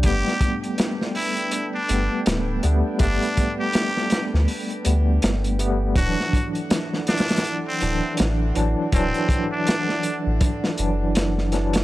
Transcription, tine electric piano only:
X:1
M:4/4
L:1/8
Q:"Swing 16ths" 1/4=81
K:G
V:1 name="Tine electric piano" clef=bass
[G,A,B,]4- [G,A,B,] [G,A,B,]2 [G,A,B,] | [G,A,B,]4- [G,A,B,] [G,A,B,]2 [G,A,B,] | [E,F,D]4- [E,F,D] [E,F,D]2 [E,F,D] | [E,F,D]4- [E,F,D] [E,F,D]2 [E,F,D] |]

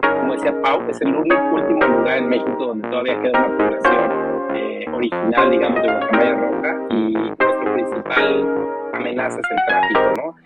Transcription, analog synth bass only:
X:1
M:4/4
L:1/16
Q:1/4=118
K:Ab
V:1 name="Analog synth bass" clef=bass
_G,,,3 A,,, z2 B,,,2 B,,,2 z2 G,,,2 A,,,2- | A,,,3 A,,, z2 B,,,2 A,,,2 z2 A,, z E,, _F,, | E,,3 D,, z2 E,,2 F,,2 z2 F,,2 =A,,,2 | A,,,3 B,,, z2 A,,,2 A,,,2 z2 A,, z A,,, G,,, |
_G,,,3 A,,, z2 B,,,2 B,,,2 z2 G,,,2 A,,,2 |]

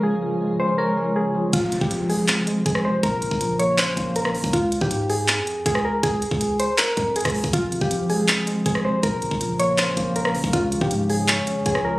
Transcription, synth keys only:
X:1
M:4/4
L:1/16
Q:1/4=160
K:Dblyd
V:1 name="Synth keys"
A6 c2 B4 A4 | F3 G3 A6 A2 c2 | B6 d2 c4 B4 | F3 G3 A6 A2 B2 |
A6 c2 B4 A4 | F3 G3 A6 A2 c2 | B6 d2 c4 B4 | F3 G3 A6 A2 B2 |]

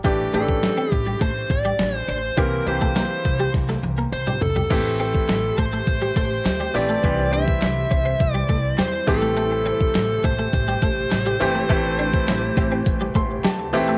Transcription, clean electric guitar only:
X:1
M:4/4
L:1/16
Q:1/4=103
K:Aphr
V:1 name="Clean electric guitar"
G, z A, z2 C z G, A, z2 G, z2 D z | C z2 A, B, z2 G, z A, z B, z G, z G, | A, z C z3 A, A, z G, A, z2 G, z A, | C z D z3 C C z G, A, z G, z2 A, |
A, z C z3 A, A, z G, A, z2 G, z A, | A, z D z3 C C z G, A, z G, z2 A, |]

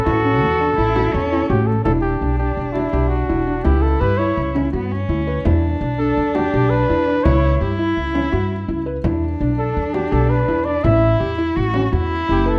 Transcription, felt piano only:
X:1
M:5/4
L:1/8
Q:1/4=167
K:Edor
V:1 name="Felt piano"
E C2 D E F2 E F2 | E2 D D2 F G2 E D | E2 G E2 C F2 E B | E2 D D2 F G2 E D |
E2 G E2 C F2 E B | E2 D D2 F G2 E D | E2 G E2 C F2 E B |]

